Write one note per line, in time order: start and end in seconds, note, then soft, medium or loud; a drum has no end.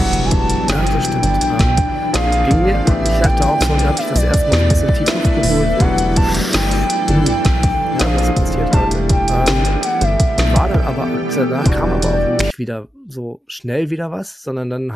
0.00 0.54 E1 loud
0.00 2.09 E3 medium
0.00 2.12 E3 medium
0.00 2.12 F#3 medium
0.00 2.10 G3 medium
0.00 2.11 B3 medium
0.00 2.12 D4 medium
0.00 2.12 E4 medium
0.00 11.62 D5 medium
0.00 0.27 F#5 loud
0.00 2.12 G5 medium
0.00 impact medium
0.13 closed hi-hat medium
0.25 0.33 G#5 medium
0.31 0.69 A5 loud
0.31 kick loud
0.31 closed hi-hat medium
0.50 closed hi-hat medium
0.68 0.98 G1 loud
0.68 1.40 G5 loud
0.68 snare loud
0.68 closed hi-hat medium
0.87 closed hi-hat medium
1.05 closed hi-hat medium
1.23 1.38 G1 medium
1.23 closed hi-hat soft
1.41 1.48 B1 soft
1.41 2.10 G5 loud
1.41 closed hi-hat medium
1.59 1.89 B1 medium
1.59 kick loud
1.59 snare medium
1.59 closed hi-hat soft
1.77 kick loud
1.77 closed hi-hat medium
2.13 2.44 A#1 loud
2.13 2.87 F3 medium
2.13 2.87 A#3 medium
2.13 2.88 C4 medium
2.13 2.88 D4 medium
2.13 2.88 G#4 medium
2.13 2.89 F5 loud
2.13 snare loud
2.13 closed hi-hat medium
2.32 closed hi-hat medium
2.51 2.81 G#1 loud
2.51 kick medium
2.51 closed hi-hat medium
2.85 3.47 A1 loud
2.85 5.02 E3 medium
2.85 5.03 A3 medium
2.85 5.78 A3 medium
2.85 5.03 B3 medium
2.85 7.96 E4 medium
2.85 7.96 A4 medium
2.85 5.77 B4 medium
2.85 3.26 E5 loud
2.85 kick loud
2.85 closed hi-hat medium
2.89 5.04 D4 medium
2.89 5.05 G4 medium
3.06 closed hi-hat medium
3.24 3.99 G5 loud
3.24 kick loud
3.24 closed hi-hat medium
3.42 closed hi-hat medium
3.60 3.90 B1 medium
3.60 snare loud
3.60 closed hi-hat medium
3.79 closed hi-hat medium
3.97 4.18 E5 loud
3.97 closed hi-hat medium
4.15 4.30 B1 loud
4.15 5.09 D5 medium
4.15 closed hi-hat soft
4.34 4.41 E2 soft
4.34 kick medium
4.34 closed hi-hat medium
4.51 4.81 E2 medium
4.51 snare medium
4.51 closed hi-hat soft
4.70 kick loud
4.70 closed hi-hat medium
4.89 kick loud
5.06 5.77 E3 medium
5.06 5.80 A3 soft
5.06 5.79 B3 medium
5.06 5.81 D4 medium
5.06 5.81 E4 medium
5.06 5.82 E5 loud
5.06 snare loud
5.06 closed hi-hat medium
5.25 kick loud
5.25 closed hi-hat medium
5.43 5.73 D#1 medium
5.43 open hi-hat medium
5.78 6.40 E1 loud
5.78 7.95 E3 medium
5.78 7.98 E3 medium
5.78 7.95 G3 medium
5.78 7.96 B3 medium
5.78 7.98 D4 medium
5.78 6.17 F#5 loud
5.78 kick loud
5.78 closed hi-hat medium
5.82 7.98 F#3 medium
5.82 7.97 D4 medium
5.98 closed hi-hat medium
6.16 6.31 A5 loud
6.16 kick loud
6.16 closed hi-hat medium
6.35 closed hi-hat medium
6.53 6.83 G1 medium
6.53 7.23 G5 loud
6.53 snare loud
6.53 closed hi-hat medium
6.71 closed hi-hat medium
6.90 closed hi-hat medium
7.08 7.23 G1 medium
7.08 closed hi-hat medium
7.26 7.34 B1 soft
7.26 8.03 G5 loud
7.26 closed hi-hat medium
7.45 7.75 B1 medium
7.45 kick medium
7.45 snare medium
7.45 closed hi-hat soft
7.63 kick loud
7.63 closed hi-hat medium
7.99 8.30 A#1 loud
7.99 8.73 F3 medium
7.99 8.73 A#3 medium
7.99 8.73 C4 medium
7.99 8.72 D4 medium
7.99 8.74 G#4 medium
7.99 8.74 F5 medium
7.99 snare loud
7.99 closed hi-hat medium
8.18 closed hi-hat medium
8.36 8.66 D#1 loud
8.36 kick loud
8.36 closed hi-hat medium
8.71 9.48 E1 loud
8.71 11.63 E3 medium
8.71 11.61 G3 medium
8.71 11.61 A3 medium
8.71 11.62 B3 medium
8.71 11.62 D4 medium
8.71 11.62 G4 medium
8.71 11.63 A4 medium
8.71 11.63 G5 loud
8.71 8.88 A5 loud
8.71 kick loud
8.71 closed hi-hat medium
8.75 11.63 E4 medium
8.75 11.64 G4 medium
8.91 closed hi-hat medium
9.09 9.86 G5 loud
9.09 kick loud
9.09 closed hi-hat medium
9.28 closed hi-hat medium
9.46 9.76 G1 loud
9.46 snare loud
9.46 closed hi-hat medium
9.65 closed hi-hat medium
9.83 10.05 F#5 medium
9.83 closed hi-hat medium
10.01 10.16 G1 medium
10.01 11.30 E5 medium
10.01 closed hi-hat medium
10.20 10.27 B1 soft
10.20 kick medium
10.20 closed hi-hat medium
10.38 10.67 B1 medium
10.38 snare medium
10.38 closed hi-hat soft
10.56 kick loud
10.56 closed hi-hat medium
10.74 kick loud
11.64 12.25 E1 loud
11.64 12.51 E3 medium
11.64 12.51 G3 medium
11.64 12.51 D4 medium
11.64 12.51 E4 medium
11.64 12.51 D5 loud
11.64 12.51 F#5 medium
11.64 kick medium
11.64 closed hi-hat medium
11.69 12.51 F#4 medium
12.02 closed hi-hat medium
12.39 12.51 G1 loud
12.39 finger snap loud
12.39 closed hi-hat medium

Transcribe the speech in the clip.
Ja, das stimmt. Ähm, ging mir, ich dachte auch so, und da habe ich das erstmal so ein bisschen tief Luft geholt, so, so. Uh, ja, was passiert heute? Ähm, mhm. war dann aber, danach kam aber auch nicht wieder so schnell wieder was, sondern dann